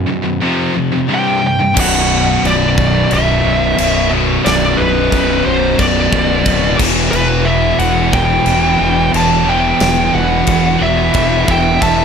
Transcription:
Already playing: overdriven electric guitar B1 F#2 B2
0.06 distorted electric guitar B1 F#2
0.22 distorted electric guitar B1 F#2
0.40 distorted electric guitar F2 C3 F3
0.74 distorted electric guitar F2 C3
0.92 distorted electric guitar F2 C3
1.09 distorted electric guitar C2 G2 C3
1.14 lead electric guitar G5
1.43 distorted electric guitar C2 G2
1.47 lead electric guitar G5
1.60 distorted electric guitar C2 G2
1.76 fingered electric bass B0, distorted electric guitar B1 F#2 B2, kick, crash
1.80 lead electric guitar F#5
2.44 fingered electric bass B0, lead electric guitar D5, crash
2.78 kick
3.11 fingered electric bass B0, overdriven electric guitar B1 F#2 B2, lead electric guitar E5, crash
3.43 fingered electric bass B0, distorted electric guitar B1 F#2 B2
3.77 fingered electric bass B0, distorted electric guitar B1 F#2 B2, crash
4.10 distorted electric guitar B1 F#2 B2
4.42 fingered electric bass B0, distorted electric guitar B1 F#2 B2, lead electric guitar D5, crash
4.47 snare
4.77 fingered electric bass B0, lead electric guitar B4
5.12 fingered electric bass B0, kick, crash
5.45 fingered electric bass B0, lead electric guitar C5
5.77 fingered electric bass B0, overdriven electric guitar B1 F#2 B2, lead electric guitar D5, kick, crash
6.12 fingered electric bass B0, distorted electric guitar B1 F#2 B2, kick
6.44 fingered electric bass D1, distorted electric guitar B1 F#2 B2, kick, crash
6.78 fingered electric bass E1, distorted electric guitar E2 B2 E3, kick, crash
7.11 fingered electric bass E1, lead electric guitar B4, crash
7.45 lead electric guitar E5
7.79 fingered electric bass E1, lead electric guitar F#5, crash
8.11 overdriven electric guitar B2 E3, lead electric guitar G5, kick
8.15 overdriven electric guitar E2
8.45 fingered electric bass E1, distorted electric guitar E2 B2 E3, crash
8.79 fingered electric bass E1, distorted electric guitar E2 B2 E3
9.11 fingered electric bass E1, distorted electric guitar E2 B2 E3, crash
9.17 lead electric guitar A5
9.45 distorted electric guitar E2 B2 E3
9.50 lead electric guitar G5
9.80 fingered electric bass E1, snare, crash
10.14 fingered electric bass E1, lead electric guitar F#5
10.47 fingered electric bass E1, kick, crash
10.79 fingered electric bass E1, overdriven electric guitar E2 B2 E3
10.83 lead electric guitar E5
11.13 fingered electric bass E1, distorted electric guitar E2 B2 E3, kick, crash
11.46 fingered electric bass E1, distorted electric guitar E2 B2 E3, kick
11.50 lead electric guitar E5 G5
11.80 fingered electric bass E1, distorted electric guitar E2 B2 E3, lead electric guitar E5 A5, kick, crash

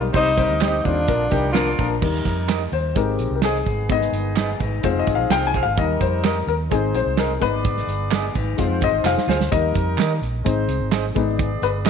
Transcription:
Already playing: fingered electric bass B1
0.13 fingered electric bass C2, horn section G3 D#4 C5, upright piano G3 C4 D#4 C5, tenor saxophone D#4, kick, closed hi-hat, tambourine
0.26 snare
0.37 upright piano G3 C4 D#4 C5, horn section A#3 G4 A#4, kick, closed hi-hat, tambourine
0.49 fingered electric bass D2
0.60 horn section D#3 C4 G4, upright piano G3 C4 D#4 C5, clean electric guitar D#4 G4 C5 D#5, tenor saxophone D#4, snare, clap, closed hi-hat, tambourine
0.83 fingered electric bass D#2, horn section D3 A#3 F4, upright piano G3 C4 D#4 C5, tenor saxophone D4, kick, closed hi-hat, tambourine
1.08 fingered electric bass A#1, upright piano F3 A#3 D4 A#4, kick, closed hi-hat, tambourine
1.30 fingered electric bass C2, upright piano F3 A#3 D4 A#4, horn section G3 D#4 G4, kick, closed hi-hat, tambourine
1.53 horn section D3 A#3 F4, upright piano F3 A#3 D4 A#4, clean electric guitar D4 F4 A#4, snare, clap, closed hi-hat, tambourine
1.57 clean electric guitar D5
1.78 fingered electric bass A#1, upright piano F3 A#3 D4 A#4, kick, open hi-hat, tambourine
2.00 fingered electric bass D#2, horn section G3 D#4 A#4, upright piano G3 A#3 D#4, kick, crash
2.14 snare
2.25 fingered electric bass F2, kick, snare, closed hi-hat, tambourine
2.48 clean electric guitar D#4 G4 A#4 D#5, snare, clap, closed hi-hat, tambourine
2.72 fingered electric bass D#2, upright piano C5, closed hi-hat, tambourine
2.93 fingered electric bass G#1, horn section D#3 C4 G4, upright piano G#3 C4 D#4 A#4, kick, closed hi-hat, tambourine
3.19 fingered electric bass A#1, closed hi-hat, tambourine
3.31 fingered electric bass C2
3.35 upright piano A#4
3.42 clean electric guitar D#4 G#4 C5 D#5, upright piano G#4, snare, clap, closed hi-hat, tambourine
3.55 snare
3.66 fingered electric bass G#1, horn section D#3 B3 G#4, kick, closed hi-hat, tambourine
3.89 upright piano G#3 B3 D#4 D#5, kick, closed hi-hat, tambourine
4.01 snare
4.12 fingered electric bass G1, closed hi-hat, tambourine
4.36 clean electric guitar B3 D#4 G#4 B4 D#5, snare, clap, closed hi-hat, tambourine
4.59 fingered electric bass G#1, clean electric guitar D#4 B4, kick, closed hi-hat, tambourine
4.83 fingered electric bass F1, horn section F3 C4 G#4, upright piano G#3 C4 F4 C5, clean electric guitar D#4 C5, kick, closed hi-hat, tambourine
4.99 upright piano D#5
5.07 fingered electric bass G#1, kick, closed hi-hat, tambourine
5.15 fingered electric bass A#1, upright piano F5
5.30 fingered electric bass C2, clean electric guitar F4 G#4 C5 F5, upright piano G5, snare, clap, closed hi-hat, tambourine
5.43 upright piano G#5, snare
5.54 clean electric guitar F4 G#4 C5 F5, kick, closed hi-hat, tambourine
5.63 fingered electric bass G#1, upright piano F5
5.77 fingered electric bass D#2, horn section G3 D#4 A#4, upright piano G3 A#3 D#4 D#5, kick, closed hi-hat
6.01 fingered electric bass F2, upright piano C5, kick, closed hi-hat, tambourine
6.24 clean electric guitar D#4 G4 A#4 D#5, upright piano A#4, snare, clap, closed hi-hat, tambourine
6.47 fingered electric bass D#2, upright piano A#4, closed hi-hat, tambourine
6.70 fingered electric bass G#1, horn section G#3 D#4 C5, upright piano G#3 C4 D#4 G#4, kick, closed hi-hat, tambourine
6.94 fingered electric bass A#1, upright piano C5, closed hi-hat, tambourine
7.06 fingered electric bass C2
7.17 clean electric guitar D#4 G#4 C5 D#5, upright piano A#4, snare, clap, closed hi-hat, tambourine
7.40 fingered electric bass G#1, upright piano G#3 B3 D#4 B4, horn section B3 G#4 D5, kick, closed hi-hat, tambourine
7.65 kick, closed hi-hat, tambourine
7.77 snare
7.87 fingered electric bass G1, closed hi-hat, tambourine
8.11 clean electric guitar B3 D#4 G#4 B4 D#5, snare, clap, closed hi-hat, tambourine
8.35 fingered electric bass G#1, clean electric guitar D#4 B4, kick, closed hi-hat, tambourine
8.57 fingered electric bass F1, upright piano G#3 C4 F4, horn section G#3 F4 C5, clean electric guitar D#4 C5, kick, closed hi-hat, tambourine
8.68 fingered electric bass F2
8.81 fingered electric bass G1, upright piano D#5, kick, closed hi-hat, tambourine
8.92 fingered electric bass G#1
9.04 fingered electric bass F1, clean electric guitar F4 G#4 C5 F5, upright piano F5, snare, clap, tambourine
9.18 snare
9.27 fingered electric bass D2, clean electric guitar F4 G#4 C5 F5, upright piano C5, snare, tambourine
9.41 snare
9.51 fingered electric bass D#2, upright piano G3 A#3 D#4 D#5, horn section G3 D#4 A#4, kick, closed hi-hat, tambourine
9.74 fingered electric bass F2, kick, closed hi-hat, tambourine
9.98 fingered electric bass D#3, clean electric guitar D#4 G4 A#4 D#5, snare, clap, closed hi-hat, tambourine
10.22 fingered electric bass A#1, closed hi-hat, tambourine
10.44 fingered electric bass G#1, upright piano G#3 C4 D#4, horn section G#3 D#4 C5, kick, closed hi-hat, tambourine
10.68 fingered electric bass C2, closed hi-hat, tambourine
10.80 fingered electric bass G#1
10.91 clean electric guitar D#4 G#4 C5 D#5, snare, clap, closed hi-hat, tambourine
11.15 fingered electric bass G#1, upright piano G#3 B3 D#4, horn section B3 G#4 D5, kick, closed hi-hat, tambourine
11.39 kick, closed hi-hat
11.62 fingered electric bass G1, upright piano B4, closed hi-hat, tambourine
11.85 clean electric guitar D#4 G#4, clap, closed hi-hat, tambourine

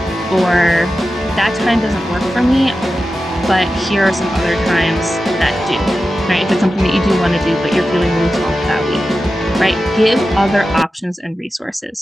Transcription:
0.07 picked electric bass A1, overdriven electric guitar A2 E3 A3, kick, open hi-hat
0.22 picked electric bass F#1, overdriven electric guitar A2 E3 A3
0.37 picked electric bass A1, overdriven electric guitar A2 E3 A3, snare, open hi-hat
0.52 picked electric bass C#2, overdriven electric guitar A2 E3 A3, kick
0.68 picked electric bass D2, overdriven electric guitar D3 A3 D4, kick, open hi-hat
0.84 picked electric bass D2, overdriven electric guitar D3 A3 D4
0.91 kick
0.98 picked electric bass D2, overdriven electric guitar D3 A3 D4, snare, open hi-hat
1.14 picked electric bass D2, overdriven electric guitar D3 A3 D4
1.21 kick
1.29 picked electric bass D2, overdriven electric guitar D3 A3 D4, kick, open hi-hat
1.43 picked electric bass B1, overdriven electric guitar D3 A3 D4
1.58 picked electric bass D2, overdriven electric guitar D3 A3 D4, snare, open hi-hat
1.74 picked electric bass D2, overdriven electric guitar D3 A3 D4, kick
1.90 picked electric bass F#1, overdriven electric guitar F#2 C#3 F#3, kick, open hi-hat
2.04 picked electric bass F#1, overdriven electric guitar F#2 C#3 F#3
2.13 kick
2.20 picked electric bass F#1, overdriven electric guitar F#2 C#3 F#3, snare, open hi-hat
2.36 picked electric bass F#1, overdriven electric guitar F#2 C#3 F#3
2.44 kick
2.51 picked electric bass F#1, overdriven electric guitar F#2 C#3 F#3, kick, open hi-hat
2.67 picked electric bass E1, overdriven electric guitar F#2 C#3 F#3
2.80 picked electric bass D#2, overdriven electric guitar F#2 C#3 F#3, snare, open hi-hat
2.97 picked electric bass E1, overdriven electric guitar E2 B2 E3, kick
3.13 picked electric bass E1, overdriven electric guitar E2 B2 E3, open hi-hat
3.29 picked electric bass E1, overdriven electric guitar E2 B2 E3
3.36 kick
3.43 picked electric bass E1, overdriven electric guitar E2 B2 E3, snare, open hi-hat
3.60 picked electric bass E1, overdriven electric guitar E2 B2 E3
3.67 kick
3.74 picked electric bass E1, overdriven electric guitar E2 B2 E3, kick, snare
3.90 picked electric bass D2, overdriven electric guitar E2 B2 E3
4.05 picked electric bass E1, overdriven electric guitar E2 B2 E3, snare
4.20 picked electric bass B1, overdriven electric guitar E2 B2 E3, snare
4.35 picked electric bass A1, overdriven electric guitar A2 E3, kick, crash
4.39 overdriven electric guitar A3
4.51 picked electric bass A1, lead electric guitar C#4 C#5
4.58 kick
4.66 picked electric bass A1, snare, crash
4.80 picked electric bass A1, overdriven electric guitar A2 E3 A3, kick
4.86 lead electric guitar E4 E5
4.96 picked electric bass A1, kick, crash
5.26 picked electric bass A1, overdriven electric guitar A2 E3 A3, snare, crash
5.41 picked electric bass G1, overdriven electric guitar G2 D3 G3, lead electric guitar F#4, kick, crash
5.46 lead electric guitar F#5
5.56 picked electric bass G1, crash
5.61 lead electric guitar G4 G5
5.72 picked electric bass G1, lead electric guitar E4
5.77 lead electric guitar E5, kick
5.87 picked electric bass G1, overdriven electric guitar G2 D3 G3, snare, crash
5.93 lead electric guitar D4 D5
6.03 picked electric bass G1, kick
6.18 picked electric bass G1, lead electric guitar C#4 C#5, kick, crash
6.33 picked electric bass G1, overdriven electric guitar G2 D3 G3, lead electric guitar D4 D5
6.48 picked electric bass G1, snare, crash
6.64 picked electric bass G1
6.79 picked electric bass D2, overdriven electric guitar D3 A3 D4, kick, crash
6.93 picked electric bass D2, lead electric guitar C#4 C#5
7.03 kick
7.10 picked electric bass D2, snare, crash
7.25 picked electric bass D2, overdriven electric guitar D3 A3 D4, lead electric guitar D4 D5, kick
7.41 picked electric bass D2, kick, crash
7.70 picked electric bass D2, overdriven electric guitar D3 A3 D4, snare, crash
7.87 picked electric bass D2, lead electric guitar E4 E5
8.01 picked electric bass D2, overdriven electric guitar D3 A3 D4, lead electric guitar F#4 F#5, kick, crash
8.16 picked electric bass D2, lead electric guitar E4 E5
8.25 kick
8.32 picked electric bass D2, lead electric guitar D4 D5, snare, crash
8.47 picked electric bass D2, overdriven electric guitar D3 A3 D4, kick
8.62 picked electric bass D2, lead electric guitar F#4 F#5, kick, crash
8.79 picked electric bass D2, lead electric guitar D4 D5
8.93 picked electric bass D2, overdriven electric guitar D3 A3 D4, snare
9.09 picked electric bass D2, snare
9.22 picked electric bass A1, overdriven electric guitar A2 E3 A3, kick, crash
9.40 picked electric bass A1, lead electric guitar C#4 C#5
9.47 kick
9.55 picked electric bass A1, snare, crash
9.69 picked electric bass A1, overdriven electric guitar E3 A3, lead electric guitar E4 E5, kick
9.74 overdriven electric guitar A2
9.86 picked electric bass A1, kick, crash
10.16 picked electric bass F#1, overdriven electric guitar A2 E3, snare, crash
10.20 overdriven electric guitar A3
10.31 picked electric bass G1, overdriven electric guitar G2 D3, lead electric guitar F#4 F#5, kick
10.35 overdriven electric guitar G3
10.48 picked electric bass G1, lead electric guitar G4 G5, crash
10.63 picked electric bass G1, lead electric guitar E4 E5
10.70 kick
10.77 picked electric bass G1, overdriven electric guitar G2 D3, lead electric guitar D4 D5, snare, crash

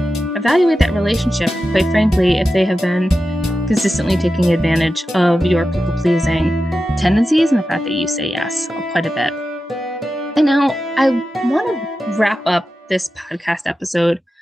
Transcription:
Already playing: twelve-string acoustic guitar D4
0.00 fingered electric bass D2
0.15 closed hi-hat
0.48 twelve-string acoustic guitar B3, snare, closed hi-hat
0.81 fingered electric bass E2, twelve-string acoustic guitar D4, kick, closed hi-hat
1.14 fingered electric bass B1, twelve-string acoustic guitar D4, closed hi-hat
1.46 twelve-string acoustic guitar E4, snare, closed hi-hat
1.63 fingered electric bass D2
1.80 fingered electric bass E2, closed hi-hat
2.12 twelve-string acoustic guitar F#4, kick, closed hi-hat
2.29 fingered electric bass D2
2.45 twelve-string acoustic guitar E4, kick, closed hi-hat
2.78 twelve-string acoustic guitar D4, closed hi-hat
3.11 fingered electric bass E2, twelve-string acoustic guitar D4, kick, closed hi-hat
3.43 fingered electric bass B1, closed hi-hat
3.77 twelve-string acoustic guitar E4, snare, closed hi-hat
3.94 fingered electric bass D2
4.10 fingered electric bass E2, twelve-string acoustic guitar E4, closed hi-hat
4.43 twelve-string acoustic guitar D4, closed hi-hat
4.60 fingered electric bass D2
4.76 closed hi-hat
5.08 twelve-string acoustic guitar B3, closed hi-hat
5.41 fingered electric bass E2, twelve-string acoustic guitar D4
5.74 fingered electric bass B1, twelve-string acoustic guitar D4
6.06 twelve-string acoustic guitar E4
6.23 fingered electric bass D2
6.40 fingered electric bass E2
6.72 twelve-string acoustic guitar F#4
6.89 fingered electric bass D2
7.04 twelve-string acoustic guitar E4
7.38 twelve-string acoustic guitar D4
7.71 twelve-string acoustic guitar D4
8.37 twelve-string acoustic guitar E4
8.70 twelve-string acoustic guitar E4
9.04 twelve-string acoustic guitar D4
9.70 twelve-string acoustic guitar B3
10.02 twelve-string acoustic guitar D4
10.36 twelve-string acoustic guitar D4
10.68 twelve-string acoustic guitar E4
11.35 twelve-string acoustic guitar F#4
11.67 twelve-string acoustic guitar E4
12.00 twelve-string acoustic guitar D4

